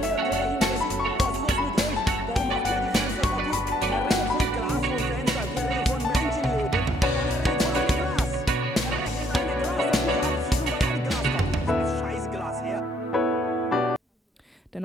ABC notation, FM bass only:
X:1
M:4/4
L:1/8
Q:1/4=103
K:Bm
V:1 name="FM bass" clef=bass
F,,, F,,, F,,, F,,, F,,, F,,, F,,, F,,, | G,,, G,,, G,,, G,,, G,,, G,,, G,,, A,,, | B,,, B,,, B,,, B,,, B,,, B,,, B,,, A,,, | B,,,2 B,,, D,, B,,, B,, B,,, A,,, |
B,,,2 B,,, D,, B,,, B,, B,,, G,,, | z8 |]